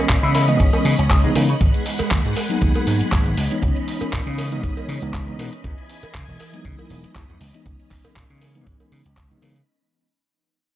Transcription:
Already playing: E3 G#3 B3 C#4 D#5 B5
0.09 A#2 C#4, kick, clap, closed hi-hat
0.23 C#3 E4, closed hi-hat
0.35 E4, open hi-hat, cowbell
0.48 E3 G#3 B3 C#4 D#5, closed hi-hat
0.60 G#2 C#4, kick, closed hi-hat
0.73 C#4, closed hi-hat, cowbell
0.85 C#3 C#4, open hi-hat
0.99 C#2 C#4, closed hi-hat
1.10 G#4, kick, clap, closed hi-hat
1.24 C#3 E3 G#3 B3 D#4, closed hi-hat
1.35 C#3 E3 G#3 B3 C#4 D#4, open hi-hat, cowbell
1.49 C#3, closed hi-hat
1.61 G#1 G#3 G#4 F#5, kick, closed hi-hat
1.74 closed hi-hat
1.86 open hi-hat
1.99 muted slap bass stroke, closed hi-hat, cowbell
2.11 D#2, kick, clap, closed hi-hat
2.25 G#2, closed hi-hat
2.36 open hi-hat, cowbell
2.49 F#3 A#3 B3 D#4, closed hi-hat
2.62 D#2, kick, closed hi-hat
2.75 closed hi-hat, cowbell
2.87 G#2, open hi-hat
3.01 muted slap bass stroke, closed hi-hat
3.12 G#1, kick, clap, closed hi-hat
3.26 G#1, closed hi-hat
3.37 C#2 C#4 D#5, open hi-hat
3.50 E3 G#3 B3 D#4, closed hi-hat
3.62 C#2, kick, closed hi-hat
3.76 closed hi-hat
3.88 open hi-hat
4.01 muted slap bass stroke, closed hi-hat, cowbell
4.13 A#2, kick, clap, closed hi-hat
4.27 C#3, closed hi-hat
4.38 open hi-hat, cowbell
4.51 E3 G#3 B3 D#4, closed hi-hat
4.63 G#2, kick, closed hi-hat
4.77 closed hi-hat, cowbell
4.88 C#3, open hi-hat
5.02 C#2 E3 G#3 B3 D#4, closed hi-hat
5.14 kick, clap, closed hi-hat
5.27 E3 G#3 B3 D#4, closed hi-hat
5.39 B2 E3 G#3 B3 D#4, open hi-hat, cowbell
5.53 closed hi-hat
5.64 E2 E3 G#5, kick, closed hi-hat
5.78 closed hi-hat
5.89 open hi-hat
6.03 muted slap bass stroke, closed hi-hat, cowbell
6.14 C#3, kick, clap, closed hi-hat
6.28 E1, closed hi-hat
6.40 open hi-hat, cowbell
6.53 F#3 G#3 B3 D#4, closed hi-hat
6.65 C#3, kick, closed hi-hat
6.79 closed hi-hat, cowbell
6.90 E1, open hi-hat
7.04 muted slap bass stroke, closed hi-hat
7.15 E2, kick, clap, closed hi-hat
7.29 E2, closed hi-hat
7.40 C#2 C#4, open hi-hat
7.53 E3 G#3 B3 D#4, closed hi-hat
7.66 C#2, kick, closed hi-hat
7.80 closed hi-hat
7.91 kick, clap, open hi-hat
8.05 muted slap bass stroke, closed hi-hat, cowbell
8.16 A#2, kick, clap, closed hi-hat
8.30 C#3, closed hi-hat
8.41 open hi-hat, cowbell
8.55 E3 G#3 B3 D#4, closed hi-hat
8.67 G#2, kick, closed hi-hat
8.80 closed hi-hat, cowbell
8.92 C#3, open hi-hat
9.05 C#2, closed hi-hat
9.17 kick, clap, closed hi-hat
9.31 C#3 E3 G#3 B3 D#4, closed hi-hat
9.42 C#3 E3 G#3 B3 D#4, open hi-hat, cowbell
9.56 closed hi-hat

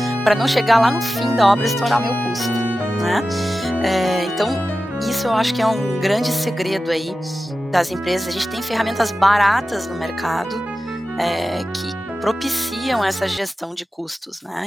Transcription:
Already playing: B2 B3 F#4 G#4 G#5
0.33 C#3 F#4 F#5
0.73 B2 G#4 G#5
1.15 A#2 A#3 E4 A#4 A#5
1.56 C#3 B4 B5
1.77 A#4 A#5
1.96 B2 B3 D#4 G#4 G#5
2.38 A#2 F#4 F#5
2.79 G#2 G#3 B3 D#4 D#5
3.20 F#2 E4 E5
3.61 E2 G#3 B3 E4 F#4 F#5
4.04 E3 G#4 G#5
4.26 F#4 F#5
4.46 F#2 A#3 E4 E5
4.68 D#4 D#5
4.90 C#2 C#4 C#5
5.33 B2 B3 B4
5.77 C#3
6.21 D#3 B3 D#4
6.64 E3
7.06 D#3 B3 D#4
7.49 C#3
7.92 E2 E4 E5
8.34 F#4 F#5
8.55 A4 A5
8.76 F#2 G#3 B3 E4 G#4 G#5
9.17 A4 A5
9.38 G#4 G#5
9.59 E2 G#3 B3 E4 F#4 F#5
10.00 G#4 G#5
10.22 A4 A5
10.43 D#2 B4 B5
10.65 G#4 G#5
10.85 A4 A5
11.06 F#4 F#5
11.26 F#2 B3 F#4 G#4 G#5
11.47 E4 E5
11.68 F#4 F#5
12.08 E2 B3 E4 G#4 E5
12.70 G#4 G#5
12.91 F#2 F#4 F#5
13.12 A4 A5
13.32 G#4 G#5

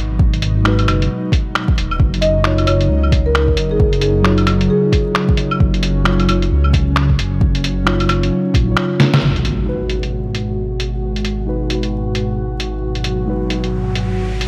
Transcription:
Already playing: G#1 B2 F#3 D#4
0.19 G#1, kick
0.34 closed hi-hat
0.42 closed hi-hat
0.64 G#3 D#4 F#4 B4, finger snap
0.79 closed hi-hat, claves
0.85 F#1 G#3 D#4, finger snap, closed hi-hat, claves
0.89 F#4 B4
1.02 closed hi-hat
1.32 kick, closed hi-hat
1.55 finger snap
1.68 kick
1.78 D#1, closed hi-hat
1.91 claves
1.99 F#1 C#3 D#4, kick
2.14 closed hi-hat
2.21 D#5, closed hi-hat
2.43 F#3 D#4 F4 C#5, finger snap
2.58 closed hi-hat, claves
2.65 F#1 F#3 D#4 F4 C#5, closed hi-hat, claves
2.69 C#5
2.81 closed hi-hat
2.89 C#2
3.03 claves
3.12 kick, closed hi-hat
3.26 A#4
3.35 finger snap
3.48 kick
3.57 F#1, closed hi-hat
3.71 G#4
3.80 F#1, kick
3.93 closed hi-hat
4.01 G#4, closed hi-hat
4.22 F#3 D#4 F4 C#5, finger snap
4.38 closed hi-hat, claves
4.43 F#3 D#4, finger snap, closed hi-hat, claves
4.48 F#1 F4 C#5
4.61 closed hi-hat
4.70 G#4
4.92 kick, closed hi-hat
5.15 finger snap
5.29 kick
5.37 closed hi-hat
5.51 claves
5.60 F#1 C#4, kick
5.74 closed hi-hat
5.83 closed hi-hat
6.04 F#3 D#4 F4 C#5, finger snap
6.20 closed hi-hat, claves
6.28 F#1 F#3 D#4 F4 C#5, closed hi-hat, claves
6.42 closed hi-hat
6.52 C#2
6.64 claves
6.73 kick, closed hi-hat
6.96 finger snap
7.10 kick
7.19 F#1, closed hi-hat
7.41 F#1, kick
7.55 closed hi-hat
7.64 closed hi-hat
7.84 F#3 D#4 F4 C#5, finger snap
8.00 closed hi-hat, claves
8.05 F#3 D#4, finger snap, closed hi-hat, claves
8.10 F#1 F4 C#5
8.23 closed hi-hat
8.54 A#1, kick, closed hi-hat
8.64 F#3 D#4
8.69 F4 C#5
8.77 finger snap
9.00 snare, closed hi-hat
9.14 snare, claves
9.22 G#1 B2 G#3 F#4, impact
9.36 closed hi-hat
9.45 closed hi-hat
9.64 G#3 D#4 F#4
9.69 B4
9.87 G#3 D#4 F#4, closed hi-hat
9.91 B4
10.03 closed hi-hat
10.35 closed hi-hat
10.80 closed hi-hat
11.16 closed hi-hat
11.25 closed hi-hat
11.45 G#3 D#4 F#4 B4
11.67 G#3 D#4, closed hi-hat
11.73 F#4 B4
11.83 closed hi-hat
12.15 closed hi-hat
12.60 closed hi-hat
12.82 F#3, riser
12.95 closed hi-hat
13.04 closed hi-hat
13.26 G#3 D#4 F#4 B4
13.49 G#3 D#4 F#4 B4, closed hi-hat
13.64 closed hi-hat
13.95 closed hi-hat
14.41 closed hi-hat

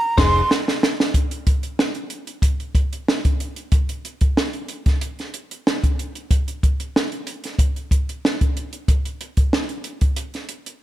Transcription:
Already playing: A#5
0.18 F1 D#4 G#4 C5 C6, kick, snare, crash
0.51 snare
0.68 snare
0.83 snare
1.00 snare
1.14 kick, closed hi-hat
1.31 closed hi-hat
1.47 kick, closed hi-hat
1.63 closed hi-hat
1.79 snare
1.95 closed hi-hat
2.10 closed hi-hat
2.27 closed hi-hat
2.42 kick, closed hi-hat
2.60 closed hi-hat
2.75 kick, closed hi-hat
2.93 closed hi-hat
3.08 snare
3.25 kick, closed hi-hat
3.40 closed hi-hat
3.56 closed hi-hat
3.72 kick, closed hi-hat
3.89 closed hi-hat
4.05 closed hi-hat
4.21 kick, closed hi-hat
4.37 snare
4.53 closed hi-hat
4.68 closed hi-hat
4.86 kick, snare, closed hi-hat
5.01 closed hi-hat
5.19 snare, closed hi-hat
5.34 closed hi-hat
5.51 closed hi-hat
5.67 snare
5.84 kick, closed hi-hat
5.99 closed hi-hat
6.15 closed hi-hat
6.31 kick, closed hi-hat
6.48 closed hi-hat
6.63 kick, closed hi-hat
6.80 closed hi-hat
6.96 snare
7.12 closed hi-hat
7.27 closed hi-hat
7.44 snare, closed hi-hat
7.59 kick, closed hi-hat
7.76 closed hi-hat
7.91 kick, closed hi-hat
8.09 closed hi-hat
8.25 snare
8.41 kick, closed hi-hat
8.57 closed hi-hat
8.73 closed hi-hat
8.88 kick, closed hi-hat
9.05 closed hi-hat
9.21 closed hi-hat
9.37 kick, closed hi-hat
9.53 snare
9.69 closed hi-hat
9.84 closed hi-hat
10.01 kick, closed hi-hat
10.16 closed hi-hat
10.34 snare, closed hi-hat
10.49 closed hi-hat
10.66 closed hi-hat

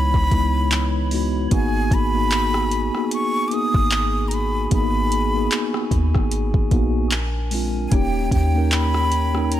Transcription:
Already playing: C#2 E3 G#3 B3 D#4 E4 C#5 B5
0.14 C#2, kick
0.31 C#2 G#3 B3 D#4 E4, kick, closed hi-hat
0.71 clap, closed hi-hat
1.11 G#3 B3 D#4 F#4, open hi-hat
1.51 G#1 A#3 B3 D#4 F#4 G#4 G#5, kick, closed hi-hat
1.91 G#1 B5, kick, closed hi-hat
2.14 A#3 B3 D#4 F#4
2.31 clap, closed hi-hat
2.54 cross-stick
2.71 closed hi-hat
2.94 A#3 B3 D#4 G#4, cross-stick
3.11 C#6, closed hi-hat
3.48 A#3 D6, closed hi-hat
3.52 B3 D#4 G#4 D#6
3.74 G#1, kick
3.91 clap, closed hi-hat
4.28 A#5, closed hi-hat
4.34 B5
4.71 G#1 A#3 B3 D#4 G#4 B5, kick, closed hi-hat
5.12 closed hi-hat
5.34 A#3 B3 D#4 G#4
5.52 clap, closed hi-hat
5.74 cross-stick
5.91 D#2, kick, closed hi-hat
6.15 G#1, kick, cross-stick
6.31 closed hi-hat
6.54 G#1, kick
6.71 A#1 A#3 B3 D#4 F#4, kick, closed hi-hat
7.11 D4 A#4, clap, closed hi-hat
7.51 G#3 C4 D4 F4, open hi-hat
7.88 A#3 D#4 C#5 G5 G#5, kick, closed hi-hat
7.92 D#1 C#4 D#4 G4 G5
8.31 D#2 G5, kick, closed hi-hat
8.54 A#3 C#4 D#4 A#4
8.72 B5, clap, closed hi-hat
8.94 cross-stick
9.12 closed hi-hat
9.34 A#3 C#4 D#4 A#4, cross-stick
9.52 A#5, closed hi-hat

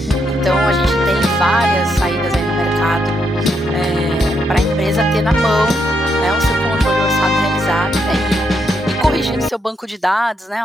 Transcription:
Already playing: D#3 A#3 C#4 D#4 G4 A#4
0.08 C#2 C#3 F3 G#3 C4 C#4 G4 C5, kick, ride, tambourine
0.12 F4 C5
0.17 F4
0.48 F4, ride
0.84 A#4, kick, ride
1.21 F2 G#4, snare, ride, tambourine
1.60 G#4, ride, tambourine
1.96 G1 G4, kick, ride, tambourine
2.33 G#1 G#2 F3 G#3 C4 D#4 F4 G4 G#4, kick, ride, tambourine
2.37 G#4
2.71 ride
3.09 ride
3.44 D#2 C#3 F3 A#3 C#4 D#4 F4 G#4, ride, tambourine
3.48 snare
3.84 ride, tambourine
4.19 D2, kick, ride, tambourine
4.56 D#2 D#3 G#3 D#4 A#4 C5, kick, ride, tambourine
4.65 C5
4.94 G#4, ride
5.31 C#4 G4 A#4, kick, ride
5.68 D#2 D#3 A#3 C#4 D#4 G4 A#4 C#5, snare, ride, tambourine
6.06 ride, tambourine
6.42 G1, kick, ride, tambourine
6.79 G#1 G#2 G#3 C4 D#4 C5 G5, kick, ride, tambourine
6.83 D#4 G4 C5 G5
7.18 ride
7.55 A#4, ride
7.92 C2 C4 D#4 G#4, snare, tambourine
8.13 snare
8.31 snare, tambourine
8.50 snare
8.67 G1, snare, tambourine
8.87 snare
8.99 B3
9.03 G#1 G#2 C3 G#3 C4 G4 G#4 A#4, kick, closed hi-hat
9.07 A#3
9.41 D#4, closed hi-hat

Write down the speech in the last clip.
Então, a gente tem várias saídas aí no mercado é, para a empresa ter na mão né, o seu controle orçado realizado e aí e corrigindo seu banco de dados, né?